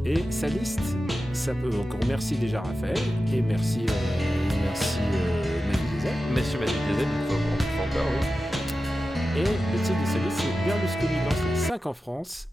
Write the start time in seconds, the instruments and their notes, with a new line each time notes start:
Already playing: fingered electric bass E1, steel-string acoustic guitar C#3 B3 G#4
0.16 fingered electric bass B1, steel-string acoustic guitar B2, cello A3, kick, closed hi-hat
0.47 steel-string acoustic guitar F#3, closed hi-hat
0.78 fingered electric bass F#2, cello D4, kick, closed hi-hat
1.09 fingered electric bass B1, steel-string acoustic guitar D3, cello B3, snare, closed hi-hat
1.40 steel-string acoustic guitar C#3, closed hi-hat
1.71 steel-string acoustic guitar B2, cello B3, closed hi-hat
2.02 fingered electric bass A1, steel-string acoustic guitar A2, cello A3, kick, closed hi-hat
2.33 steel-string acoustic guitar F#3, closed hi-hat
2.64 fingered electric bass C#2, cello A3, steel-string acoustic guitar E4, closed hi-hat
2.95 fingered electric bass A1, steel-string acoustic guitar B2, cello A3, snare, closed hi-hat
3.26 steel-string acoustic guitar C#3, closed hi-hat
3.57 steel-string acoustic guitar D3, closed hi-hat
3.87 fingered electric bass E1, steel-string acoustic guitar E2 B2 E3 G#3 B3 E4, grand piano E2 E3 G#3 B3 E4 B4 E5, french horn E3, cello B3, kick, clap, crash, shaker
4.17 steel-string acoustic guitar E3 G#3 B3 E4, grand piano G#3 B3 E4 B4 E5, cello D4, ride
4.33 steel-string acoustic guitar E3 G#3 B3 E4
4.50 grand piano G#3 B3 E4 B4 E5, cello C#4, kick, ride, shaker
4.65 steel-string acoustic guitar E3 G#3 B3 E4
4.80 fingered electric bass E1, steel-string acoustic guitar E2 B2 E3 G#3 B3 E4, grand piano G#3 B3 E4 B4 E5, cello B3, snare, clap, ride
5.11 steel-string acoustic guitar E3 G#3 B3 E4, grand piano G#3 B3 E4 B4 F#5, cello G#3, ride
5.27 steel-string acoustic guitar E3 G#3 B3 E4, clap
5.43 fingered electric bass C#2, grand piano G#3 B3 E4 B4 E5, cello B3, ride
5.58 steel-string acoustic guitar E3 G#3 B3 E4
5.67 french horn E3
5.74 fingered electric bass D2, grand piano D2 D3 F#3 A3 D4 A4 D5, steel-string acoustic guitar D3 A3 D4 F#4, french horn D3, cello A3, kick, clap, ride, shaker
6.04 steel-string acoustic guitar D3 A3 D4 F#4, grand piano F#3 A3 D4 A4 C#5, ride
6.20 steel-string acoustic guitar A3 D4 F#4
6.36 grand piano F#3 A3 D4 A4 D5, cello C#4, kick, ride, shaker
6.51 steel-string acoustic guitar A3 D4 F#4
6.60 cello C#4
6.67 fingered electric bass D2, steel-string acoustic guitar D3 A3 D4 F#4, grand piano F#3 A3 D4 A4 D5, cello D4, snare, clap, ride
6.98 steel-string acoustic guitar D3 A3 D4 F#4, grand piano F#3 A3 D4 A4 D5, ride, shaker
7.13 steel-string acoustic guitar A3 D4 F#4, clap
7.28 fingered electric bass A1, grand piano F#3 A3 D4 A4 D5, ride
7.45 steel-string acoustic guitar A3 D4 F#4
7.60 grand piano C#2 C#3 A3 C#4 E4 C#5 E5, fingered electric bass C#2, steel-string acoustic guitar C#3 E3 A3 C#4 E4, french horn E3, cello E4, kick, clap, ride, shaker
7.90 steel-string acoustic guitar E3 A3 C#4, grand piano A3 C#4 E4 C#5 F#5, cello C#4, ride
7.94 steel-string acoustic guitar E4
8.06 steel-string acoustic guitar A3 C#4 E4
8.20 grand piano A3 C#4 E4 C#5 F#5, cello E4, kick, ride, shaker
8.36 steel-string acoustic guitar A3 C#4 E4
8.51 fingered electric bass C#2, steel-string acoustic guitar C#3 E3 A3 C#4 E4, grand piano A3 C#4 E4 C#5 E5, cello C#4, snare, clap, ride
8.83 steel-string acoustic guitar E3 A3 C#4 E4, grand piano A3 C#4 E4 C#5 E5, ride, shaker
8.99 steel-string acoustic guitar A3 C#4 E4, clap
9.14 fingered electric bass E2, grand piano A3 C#4 E4 C#5 E5, cello B3, ride
9.29 steel-string acoustic guitar A3 C#4 E4
9.45 grand piano F#1 F#2 A3 C#4 F#4 G#4 C#5, steel-string acoustic guitar F#2 C#3 F#3 A3 C#4 G#4, fingered electric bass F#2, french horn A3, cello A3, kick, clap, ride, shaker
9.52 cello B3
9.58 cello A3
9.75 steel-string acoustic guitar F#3 A3 C#4 G#4, grand piano A3 C#4 F#4 G#4 C#5, clap, ride, shaker
9.91 steel-string acoustic guitar F#3 A3 C#4 G#4, shaker
10.07 grand piano A3 C#4 F#4 G#4 C#5, cello D4, clap, ride, shaker
10.22 steel-string acoustic guitar F#3 A3 C#4 G#4
10.37 steel-string acoustic guitar F#2 C#3 F#3 A3 C#4 G#4, fingered electric bass F#2, grand piano A3 C#4 F#4 G#4 B4, cello E4, snare, clap, ride
10.68 steel-string acoustic guitar F#3 A3 C#4 G#4, grand piano A3 C#4 F#4 G#4 C#5, clap, ride, shaker
10.84 steel-string acoustic guitar F#3 A3 C#4 G#4, shaker
10.99 fingered electric bass B1, grand piano A3 C#4 F#4 G#4 C#5, clap, ride, shaker
11.14 steel-string acoustic guitar F#3 A3 C#4 G#4, shaker
11.29 steel-string acoustic guitar E2 B2 E3 G#3 B3 E4, grand piano E2 E3 G#3 B3 E4 B4 E5, fingered electric bass E2, french horn G#3, cello F#4, kick, clap, ride, shaker
11.60 steel-string acoustic guitar E3 G#3 B3 E4, grand piano G#3 B3 E4 B4 D5, cello E4, ride